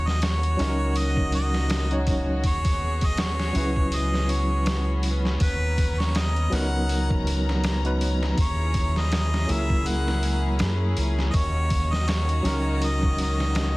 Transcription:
Already playing: fingered electric bass D#2, string section A#3 C#4 F#4
0.07 harmonica D#5, snare
0.22 harmonica C#5, snare, open hi-hat
0.43 closed hi-hat
0.57 fingered electric bass C#2, tine electric piano F#3 C#4 D#4, snare, open hi-hat
0.62 tine electric piano A#4
0.96 harmonica D#5, open hi-hat
1.17 kick
1.32 harmonica D#5, open hi-hat
1.54 snare
1.70 snare, open hi-hat
1.91 tine electric piano F#3 C#4 D#4 C#5, closed hi-hat
2.07 kick, open hi-hat
2.43 fingered electric bass D#2, string section B3 G#4, harmonica C#5, kick, open hi-hat
2.65 kick, open hi-hat
3.01 kick, open hi-hat
3.06 harmonica D#5
3.17 harmonica C#5, snare, open hi-hat
3.40 snare
3.53 fingered electric bass C#2, tine electric piano F#3 C#4 E4, open hi-hat
3.58 tine electric piano B4
3.76 kick
3.92 harmonica D#5, open hi-hat
4.14 snare
4.29 harmonica C#5, open hi-hat
4.66 snare, open hi-hat
5.03 open hi-hat
5.25 snare
5.40 fingered electric bass D#2, harmonica B4, string section A#5, kick, open hi-hat
5.78 kick, open hi-hat
5.99 harmonica C#5, snare
6.15 harmonica D#5, snare, open hi-hat
6.36 closed hi-hat
6.50 fingered electric bass C#2, tine electric piano F#3 B3 D#4, snare, open hi-hat
6.54 tine electric piano A#4, harmonica F#5
6.89 open hi-hat
7.10 kick
7.27 open hi-hat
7.49 snare
7.64 snare, open hi-hat
7.84 tine electric piano F#3 B3 D#4 B4, closed hi-hat
8.01 open hi-hat
8.23 snare
8.38 fingered electric bass D#2, string section E4 G#4, harmonica C#5, kick, open hi-hat
8.74 kick, open hi-hat
8.96 harmonica D#5, snare
9.12 snare, open hi-hat
9.34 snare
9.46 fingered electric bass C#2, tine electric piano F#3 A#3 E4, open hi-hat
9.51 tine electric piano A#4, harmonica E5
9.70 kick
9.86 harmonica F#5, open hi-hat
10.08 snare
10.23 open hi-hat
10.59 fingered electric bass F#2, snare, open hi-hat
10.97 fingered electric bass C#2, open hi-hat
11.19 snare
11.30 fingered electric bass D#2, string section D#3 A#3 F#4, harmonica D#5, kick, open hi-hat
11.35 harmonica C#5
11.70 kick, open hi-hat
11.93 harmonica D#5, snare
12.08 harmonica C#5, snare, open hi-hat
12.29 closed hi-hat
12.43 fingered electric bass C#2, tine electric piano F#3 C#4 D#4, snare, open hi-hat
12.47 tine electric piano A#4
12.82 harmonica D#5, open hi-hat
13.03 kick
13.18 harmonica D#5, open hi-hat
13.40 snare
13.55 snare, open hi-hat

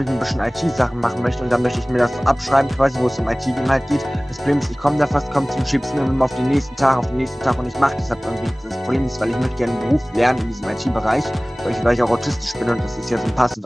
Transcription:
Already playing: string section E4 A4 F#5, analog synth pad B5 B6
0.07 fingered electric bass F#1, upright piano F#4 A4 C#5 E5 F#5, open hi-hat
0.21 fingered electric bass F#1, upright piano F#4 A4 C#5 E5 F#5, closed hi-hat
0.31 kick
0.45 closed hi-hat
0.55 fingered electric bass F#1, upright piano F#4 A4 C#5 E5 F#5, open hi-hat
0.69 closed hi-hat
0.79 kick, clap
1.03 fingered electric bass F#2, upright piano F#4 A4 C#5 E5 F#5, open hi-hat
1.17 closed hi-hat
1.27 fingered electric bass G#1, string section B3, upright piano F#4 G#4 B4 D#5 F#5, kick
1.51 open hi-hat
1.65 fingered electric bass G#1, upright piano F#4 G#4 B4 D#5 F#5, closed hi-hat
1.75 kick, clap
1.89 closed hi-hat
1.93 string section G#4
1.99 fingered electric bass G#1, upright piano F#4 G#4 B4 D#5 F#5, open hi-hat
2.13 fingered electric bass G#1, upright piano F#4 G#4 B4 D#5 F#5, closed hi-hat
2.23 kick
2.37 closed hi-hat
2.47 fingered electric bass G#1, upright piano F#4 G#4 B4 D#5 F#5, open hi-hat
2.61 closed hi-hat
2.71 kick, clap
2.95 fingered electric bass F#1, string section E4, upright piano F#4 A4 C#5 E5 F#5, open hi-hat
3.09 closed hi-hat
3.19 fingered electric bass F#1, upright piano F#4 A4 C#5 E5 F#5, kick
3.23 string section A4
3.43 open hi-hat
3.57 fingered electric bass F#1, upright piano F#4 A4 C#5 E5 F#5, closed hi-hat
3.67 kick, clap
3.81 closed hi-hat
3.91 fingered electric bass F#1, upright piano F#4 A4 C#5 E5 F#5, open hi-hat
4.05 fingered electric bass F#1, upright piano F#4 A4 C#5 E5 F#5, closed hi-hat
4.15 kick
4.29 closed hi-hat
4.39 fingered electric bass F#1, upright piano F#4 A4 C#5 E5 F#5, open hi-hat
4.53 closed hi-hat
4.63 kick, clap
4.87 fingered electric bass B1, string section D#4, upright piano F#4 A4 B4 D#5 F#5, open hi-hat
4.98 string section B4, closed hi-hat
5.11 upright piano F#4 A4 B4 D#5 F#5, kick
5.35 open hi-hat
5.49 fingered electric bass B1, upright piano F#4 A4 B4 D#5 F#5, closed hi-hat
5.59 kick, clap
5.63 string section A5
5.73 closed hi-hat
5.83 fingered electric bass B1, upright piano F#4 A4 B4 D#5 F#5, open hi-hat
5.97 fingered electric bass B1, upright piano F#4 A4 B4 D#5 F#5, closed hi-hat
6.07 kick
6.21 closed hi-hat
6.31 fingered electric bass B1, upright piano F#4 A4 B4 D#5 F#5, open hi-hat
6.45 closed hi-hat
6.55 kick, clap
6.79 fingered electric bass B1, upright piano F#4 A4 B4 D#5 F#5, open hi-hat
6.93 closed hi-hat
7.03 string section E4, upright piano F#4 A4 C#5 E5 F#5, analog synth pad B5 B6, kick
7.27 open hi-hat
7.36 string section A4
7.41 fingered electric bass F#1, upright piano F#4 A4 C#5 E5 F#5, closed hi-hat
7.51 kick, clap
7.65 string section F#5, closed hi-hat
7.75 fingered electric bass F#1, upright piano F#4 A4 C#5 E5 F#5, open hi-hat
7.89 fingered electric bass F#1, upright piano F#4 A4 C#5 E5 F#5, closed hi-hat
7.99 kick
8.13 closed hi-hat
8.23 fingered electric bass F#1, upright piano F#4 A4 C#5 E5 F#5, open hi-hat
8.37 closed hi-hat
8.47 kick, clap
8.71 fingered electric bass F#2, upright piano F#4 A4 C#5 E5 F#5, open hi-hat
8.85 closed hi-hat
8.95 fingered electric bass G#1, string section B3, upright piano F#4 G#4 B4 D#5 F#5, kick
9.16 string section G#4, open hi-hat
9.33 fingered electric bass G#1, upright piano F#4 G#4 B4 D#5 F#5, closed hi-hat
9.43 kick, clap
9.57 closed hi-hat
9.67 fingered electric bass G#1, upright piano F#4 G#4 B4 D#5 F#5, open hi-hat
9.81 fingered electric bass G#1, upright piano F#4 G#4 B4 D#5 F#5, closed hi-hat
9.91 kick
10.05 closed hi-hat
10.15 fingered electric bass G#1, upright piano F#4 G#4 B4 D#5 F#5, open hi-hat
10.29 closed hi-hat
10.39 kick, clap
10.63 fingered electric bass F#1, string section E4, upright piano F#4 A4 C#5 E5 F#5, open hi-hat
10.77 string section A4, closed hi-hat
10.87 fingered electric bass F#1, upright piano F#4 A4 C#5 E5 F#5, kick
11.11 open hi-hat
11.25 fingered electric bass F#1, upright piano F#4 A4 C#5 E5 F#5, closed hi-hat
11.35 kick, clap
11.49 closed hi-hat
11.59 fingered electric bass F#1, upright piano F#4 A4 C#5 E5 F#5, open hi-hat
11.73 fingered electric bass F#1, upright piano F#4 A4 C#5 E5 F#5, closed hi-hat
11.83 kick
11.97 closed hi-hat
12.07 fingered electric bass F#1, upright piano F#4 A4 C#5 E5 F#5, open hi-hat
12.21 closed hi-hat
12.31 kick, clap
12.55 fingered electric bass B1, string section D#4, upright piano F#4 A4 B4 D#5 F#5, open hi-hat
12.69 closed hi-hat
12.79 fingered electric bass B1, upright piano F#4 A4 B4 D#5 F#5, kick
12.98 string section B4
13.03 open hi-hat
13.17 fingered electric bass B1, upright piano F#4 A4 B4 D#5 F#5, closed hi-hat
13.27 kick, clap
13.41 closed hi-hat
13.51 fingered electric bass B1, upright piano F#4 A4 B4 D#5 F#5, open hi-hat

